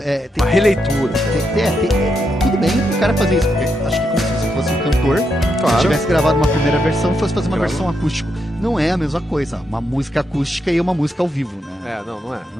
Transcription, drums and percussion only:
0.39 kick medium
0.39 closed hi-hat medium
0.64 closed hi-hat soft
0.90 closed hi-hat medium
1.15 snare medium
1.15 closed hi-hat medium
1.40 closed hi-hat medium
1.65 closed hi-hat medium
1.91 kick medium
1.91 closed hi-hat medium
2.16 closed hi-hat medium
2.41 kick medium
2.41 closed hi-hat medium
2.67 snare medium
2.67 closed hi-hat medium
2.92 closed hi-hat medium
3.17 closed hi-hat medium
3.42 kick medium
3.42 closed hi-hat medium
3.67 closed hi-hat soft
3.92 closed hi-hat soft
4.17 snare medium
4.17 closed hi-hat medium
4.42 closed hi-hat medium
4.68 closed hi-hat medium
4.92 kick medium
4.92 closed hi-hat medium
5.17 closed hi-hat medium
5.42 kick medium
5.42 closed hi-hat medium
5.67 snare medium
5.67 closed hi-hat medium
5.93 closed hi-hat medium
6.18 closed hi-hat medium
6.43 kick medium
6.43 crash medium
7.70 cross-stick soft

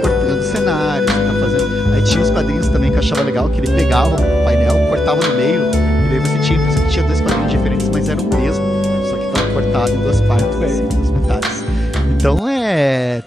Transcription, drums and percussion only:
0.04 kick loud
0.04 closed hi-hat medium
0.56 closed hi-hat medium
1.07 clap loud
1.07 closed hi-hat medium
1.59 closed hi-hat medium
1.85 kick medium
2.11 kick medium
2.11 closed hi-hat medium
2.63 kick loud
2.63 closed hi-hat medium
2.89 kick medium
3.15 clap loud
3.15 closed hi-hat medium
3.40 kick medium
3.66 closed hi-hat medium
3.66 open hi-hat medium
3.79 closed hi-hat soft
3.92 closed hi-hat soft
4.05 closed hi-hat soft
4.18 kick loud
4.18 closed hi-hat medium
4.70 closed hi-hat medium
5.21 clap loud
5.21 closed hi-hat medium
5.73 closed hi-hat medium
5.99 kick medium
6.25 closed hi-hat medium
6.51 kick medium
6.76 kick loud
6.76 closed hi-hat medium
7.29 clap loud
7.29 closed hi-hat medium
7.54 kick medium
7.80 closed hi-hat medium
7.80 open hi-hat medium
7.93 closed hi-hat soft
8.06 closed hi-hat soft
8.19 closed hi-hat soft
8.32 kick loud
8.32 closed hi-hat medium
8.84 closed hi-hat medium
9.35 clap loud
9.35 closed hi-hat medium
9.87 closed hi-hat medium
10.13 kick medium
10.39 kick medium
10.39 closed hi-hat medium
10.90 kick loud
10.90 closed hi-hat medium
11.16 kick loud
11.42 clap loud
11.42 closed hi-hat medium
11.68 kick medium
11.94 clap medium
11.94 closed hi-hat soft
11.94 open hi-hat medium
12.20 closed hi-hat medium

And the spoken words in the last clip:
cortando o cenário, você tá fazendo. Aí tinha uns quadrinhos também que eu achava legal, que ele pegava o painel, cortava no meio, e daí você tinha a impressão que tinha dois quadrinhos diferentes, mas eram o mesmo. Só que tava cortado em duas partes, assim, duas metades. Então é.